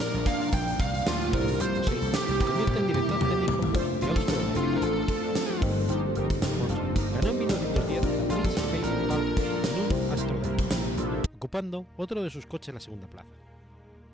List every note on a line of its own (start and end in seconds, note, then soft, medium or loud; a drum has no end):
0.00 0.22 A#2 medium
0.00 1.31 F3 medium
0.00 1.29 A#3 medium
0.00 1.31 A#3 medium
0.00 1.30 D4 medium
0.00 1.31 D4 medium
0.00 1.30 F4 medium
0.00 0.27 A#4 loud
0.00 1.34 D5 medium
0.14 0.23 A#1 medium
0.14 closed hi-hat medium
0.26 0.46 A#2 loud
0.26 0.49 D4 loud
0.26 0.49 F4 loud
0.26 0.49 A#4 loud
0.26 0.54 F5 loud
0.26 kick medium
0.26 closed hi-hat medium
0.41 closed hi-hat soft
0.52 0.73 A#1 loud
0.52 0.81 G5 loud
0.52 kick medium
0.52 closed hi-hat loud
0.68 closed hi-hat medium
0.80 1.00 C2 medium
0.80 1.05 F5 loud
0.80 kick loud
0.80 closed hi-hat medium
0.94 closed hi-hat medium
1.07 1.35 D2 medium
1.07 1.35 F4 medium
1.07 snare loud
1.07 tambourine medium
1.21 closed hi-hat medium
1.32 1.53 C2 loud
1.32 3.72 C3 medium
1.32 2.10 C3 medium
1.32 3.72 G3 medium
1.32 3.43 A#3 medium
1.32 3.72 A#3 medium
1.32 3.43 E4 medium
1.32 3.72 E4 medium
1.32 3.44 G4 medium
1.32 1.61 A#4 medium
1.32 3.44 C5 medium
1.32 kick loud
1.32 open hi-hat medium
1.48 closed hi-hat medium
1.60 1.80 C2 loud
1.60 1.86 C5 loud
1.60 closed hi-hat loud
1.75 closed hi-hat medium
1.87 2.15 A4 medium
1.87 kick medium
1.87 closed hi-hat medium
2.02 2.11 C2 medium
2.02 closed hi-hat medium
2.14 2.41 G4 medium
2.14 snare loud
2.14 tambourine medium
2.28 2.38 C2 medium
2.28 closed hi-hat medium
2.40 2.61 C3 loud
2.40 2.63 E4 loud
2.40 2.63 G4 loud
2.40 3.44 G4 medium
2.40 2.63 A#4 loud
2.40 kick loud
2.40 closed hi-hat medium
2.55 closed hi-hat soft
2.67 2.87 A#2 loud
2.67 kick medium
2.67 high tom medium
2.94 mid tom medium
3.09 mid tom medium
3.21 3.32 C3 medium
3.21 mid tom medium
3.48 3.59 C2 medium
3.48 floor tom loud
3.62 3.72 G1 loud
3.62 floor tom medium
3.73 3.95 F1 medium
3.73 5.60 F3 medium
3.73 5.58 A3 medium
3.73 7.99 C4 medium
3.73 5.58 D4 medium
3.73 5.60 D4 medium
3.73 5.58 F4 medium
3.73 3.86 F4 loud
3.73 5.60 A4 medium
3.73 3.86 A4 loud
3.73 3.86 C5 loud
3.73 5.59 C5 medium
3.73 kick loud
3.73 closed hi-hat loud
4.01 4.22 F1 loud
4.01 4.13 D4 medium
4.01 4.13 F4 medium
4.01 4.16 F4 medium
4.01 4.13 A4 medium
4.01 closed hi-hat medium
4.16 4.53 A4 loud
4.16 kick medium
4.16 closed hi-hat medium
4.28 4.48 A1 medium
4.28 4.40 D4 medium
4.28 4.40 F4 medium
4.28 4.40 A4 medium
4.28 snare loud
4.28 closed hi-hat medium
4.55 4.75 F1 medium
4.55 4.76 C4 loud
4.55 4.76 E4 loud
4.55 4.77 F4 medium
4.55 4.76 G4 loud
4.55 closed hi-hat medium
4.76 4.82 A#4 medium
4.82 5.02 A1 medium
4.82 4.94 D4 medium
4.82 4.94 F4 medium
4.82 4.93 A4 loud
4.82 5.59 A4 medium
4.82 closed hi-hat medium
5.08 5.30 D4 loud
5.08 5.30 F4 medium
5.08 5.30 A4 loud
5.08 kick loud
5.08 closed hi-hat medium
5.35 snare loud
5.35 closed hi-hat medium
5.60 5.82 G1 loud
5.60 6.38 G2 medium
5.60 8.01 G3 medium
5.60 7.19 A#3 medium
5.60 7.19 D#4 medium
5.60 8.01 D#4 medium
5.60 7.19 G4 medium
5.60 7.20 C5 medium
5.60 kick loud
5.60 open hi-hat medium
5.89 6.09 G1 loud
5.89 6.01 D#4 loud
5.89 6.01 G4 loud
5.89 6.01 C5 loud
5.89 closed hi-hat loud
6.15 6.36 G1 medium
6.15 6.27 D#4 medium
6.15 6.27 G4 medium
6.15 6.27 A#4 loud
6.15 closed hi-hat medium
6.30 kick medium
6.30 closed hi-hat soft
6.42 6.62 F1 medium
6.42 6.54 D#4 medium
6.42 6.54 G4 medium
6.42 6.54 A#4 medium
6.42 snare loud
6.42 closed hi-hat medium
6.69 6.96 F1 medium
6.69 6.90 D4 medium
6.69 6.91 F4 loud
6.69 6.90 A4 loud
6.69 closed hi-hat medium
6.96 7.16 G1 medium
6.96 7.08 D#4 medium
6.96 7.08 G4 medium
6.96 7.08 A#4 loud
6.96 kick medium
6.96 closed hi-hat medium
7.11 7.20 A#3 medium
7.11 7.20 D4 medium
7.11 7.20 F4 medium
7.22 8.01 A#3 medium
7.22 8.03 D#4 medium
7.22 7.49 G4 medium
7.22 7.50 C5 medium
7.22 kick medium
7.22 closed hi-hat medium
7.38 7.47 C4 loud
7.38 7.47 D#4 loud
7.38 7.47 G4 loud
7.49 7.70 A1 medium
7.49 7.64 D5 medium
7.49 7.63 G5 medium
7.49 snare loud
7.49 closed hi-hat medium
7.64 7.76 A#4 medium
7.64 7.76 D#5 medium
7.76 7.96 A1 medium
7.76 7.91 A4 medium
7.76 7.90 D5 medium
7.76 kick medium
7.76 open hi-hat medium
7.91 8.17 G4 medium
7.91 8.16 C5 medium
8.02 8.23 A#1 loud
8.02 8.79 A#2 medium
8.02 9.89 F3 medium
8.02 9.86 A#3 medium
8.02 11.27 A#3 medium
8.02 9.87 D4 medium
8.02 8.15 D4 loud
8.02 9.89 D4 medium
8.02 8.15 F4 loud
8.02 9.87 F4 medium
8.02 8.15 A#4 loud
8.02 9.87 D5 medium
8.02 kick loud
8.02 closed hi-hat loud
8.30 8.50 A#1 medium
8.30 8.42 D4 medium
8.30 8.42 F4 medium
8.30 8.44 F4 medium
8.30 8.42 A4 medium
8.30 closed hi-hat medium
8.45 8.83 A4 loud
8.45 kick medium
8.45 closed hi-hat medium
8.57 8.77 D2 medium
8.57 8.68 D4 medium
8.57 8.68 F4 medium
8.57 8.68 A4 medium
8.57 snare loud
8.57 closed hi-hat loud
8.83 9.04 A1 medium
8.83 9.05 C4 loud
8.83 9.05 E4 medium
8.83 9.05 G4 loud
8.83 9.08 A#4 medium
8.83 closed hi-hat medium
9.10 9.30 A#1 medium
9.10 9.22 D4 medium
9.10 9.22 F4 medium
9.10 9.22 A4 loud
9.10 9.86 A#4 medium
9.10 closed hi-hat medium
9.37 9.58 D4 loud
9.37 9.58 F4 loud
9.37 9.58 A4 loud
9.37 kick medium
9.37 closed hi-hat medium
9.64 snare loud
9.64 closed hi-hat medium
9.89 10.11 C2 medium
9.89 11.27 C3 medium
9.89 10.67 C3 medium
9.89 11.27 G3 medium
9.89 11.27 A#3 medium
9.89 11.27 E4 medium
9.89 11.27 G4 medium
9.89 11.27 C5 medium
9.89 kick loud
9.89 open hi-hat medium
10.05 closed hi-hat medium
10.17 10.37 C2 medium
10.17 10.29 E4 loud
10.17 10.29 G4 loud
10.17 10.29 C5 loud
10.17 closed hi-hat loud
10.44 10.64 C2 medium
10.44 10.56 E4 medium
10.44 10.56 G4 medium
10.44 10.56 A#4 loud
10.44 closed hi-hat medium
10.59 kick medium
10.59 closed hi-hat medium
10.71 10.91 A#1 medium
10.71 10.82 E4 medium
10.71 10.82 G4 medium
10.71 10.82 A#4 medium
10.71 snare loud
10.71 closed hi-hat loud
10.97 11.17 A#1 medium
10.97 11.19 D4 loud
10.97 11.19 F4 loud
10.97 11.19 A4 loud
10.97 closed hi-hat medium